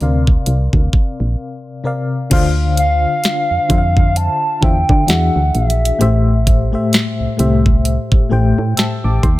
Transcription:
Already playing: fm electric piano F5
0.00 fm bass D2, fm electric piano C3 C4 A#4 D5 F5, closed hi-hat
0.27 kick
0.46 fm bass C2, closed hi-hat
0.73 fm bass D2, kick
0.93 kick
1.20 fm bass A#1
1.84 fm electric piano C3 C4 A#4 D5 F5
2.30 fm bass D2, fm electric piano D3 D4 F4 C5 F5, kick, closed hi-hat, crash
2.77 soft synth lead F5, closed hi-hat
3.24 snare, closed hi-hat
3.51 fm bass F2
3.69 fm bass F2, fm electric piano D3 D4 F4 C5 E5, kick, closed hi-hat
3.78 fm electric piano F5
3.97 kick
4.16 soft synth lead A5, closed hi-hat
4.61 fm bass E2, fm electric piano D3 D4 F4 C5 E5, soft synth lead G5, kick
4.89 fm bass D3, kick
5.06 fm bass E2, fm electric piano E3 D4 F#4 G#4 E5, soft synth lead F#5, snare, closed hi-hat
5.36 fm bass D2
5.55 fm bass A#1, soft synth lead E5, closed hi-hat
5.70 closed hi-hat
5.85 closed hi-hat
5.99 fm bass A1, fm electric piano A2 A3 G4 C5 E5, closed hi-hat
6.47 kick, closed hi-hat
6.72 fm electric piano A2 A3 G4 C5 E5
6.93 snare, closed hi-hat
7.20 fm bass C2
7.37 fm bass C2, fm electric piano A2 A3 G4 C5 E5, closed hi-hat
7.66 kick
7.85 closed hi-hat
8.12 kick
8.29 fm bass A1, fm electric piano A2 A3 G4 C5 G5
8.58 fm bass A2
8.77 fm electric piano A5 E6, snare, closed hi-hat
9.04 fm bass A1, fm electric piano A5 D6
9.23 fm bass D#2, fm electric piano G5 C6, kick, closed hi-hat

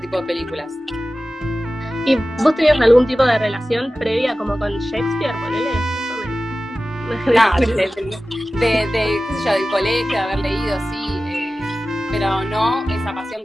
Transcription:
Already playing: upright bass A1, clarinet C4, muted trumpet A4
0.11 marimba E4
0.37 upright bass E2, clarinet D4, marimba G4
0.63 marimba E4
0.89 upright bass A1, marimba E4, muted trumpet B4
1.14 marimba D4, clarinet E4, muted trumpet C5
1.40 upright bass A1, clarinet A3, marimba E4
1.65 marimba C4, muted trumpet A4
1.85 celesta E5
1.91 marimba E4, muted trumpet B4
2.17 upright bass E2, marimba C4, muted trumpet A4
2.42 marimba C4
2.67 upright bass A1, marimba E4, muted trumpet G4
2.93 marimba C4, muted trumpet A4
3.19 upright bass A1, clarinet B3, marimba D4, muted trumpet B4
3.45 marimba D4
3.70 marimba F4
3.94 upright bass F2, clarinet D4, marimba A4
4.21 marimba F4
4.46 upright bass A1, marimba F4
4.71 clarinet D4, marimba E4
4.97 upright bass A1, clarinet E4, marimba E4, muted trumpet G4
5.23 marimba C4, muted trumpet A4
5.48 marimba E4, muted trumpet B4
5.73 upright bass E2, marimba C4
5.99 marimba C4
6.24 upright bass A1, marimba E4, muted trumpet A4
6.51 marimba C4
6.74 upright bass A1, marimba D4, muted trumpet D4, clarinet F4
7.01 marimba D4
7.27 marimba F4
7.35 celesta F6
7.52 upright bass D2, marimba G4
7.76 marimba F4
8.02 upright bass A1, marimba F4
8.28 marimba E4
8.52 upright bass A1, clarinet E4, marimba E4, muted trumpet A4
8.79 marimba C4, muted trumpet C5
9.04 marimba E4, muted trumpet D5
9.30 upright bass E2, marimba C4
9.55 marimba C4
9.80 upright bass A1, marimba E4, muted trumpet C5
10.06 marimba C4
10.32 upright bass A1, marimba D4, clarinet D4, muted trumpet F4
10.57 marimba D4, celesta D6
10.81 marimba F4
11.07 upright bass F2, marimba A4
11.33 marimba F4
11.58 upright bass A1, marimba F4, muted trumpet B4
11.83 marimba E4, muted trumpet C5
12.08 upright bass A1, clarinet C4, marimba E4
12.34 marimba C4, muted trumpet A4
12.53 celesta C6
12.60 marimba E4, muted trumpet G4
12.85 upright bass E2, marimba C4, muted trumpet A4
13.11 marimba C4, muted trumpet B4

